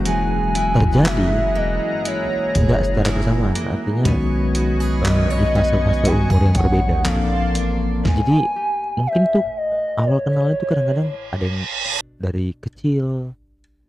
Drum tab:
HH |x-x-x---x-x-x-x-|x-x-x---x-x-x-x-|----------------|
CP |----x-------x---|----x-------x---|----------------|
SD |----------------|----------------|o---------------|
BD |---o------o-----|o--------oo-----|o---------------|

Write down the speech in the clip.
terjadi nggak secara bersamaan. Artinya uh, di fase-fase umur yang berbeda gitu. Jadi mungkin tuh awal kenalnya tuh kadang-kadang ada yang dari kecil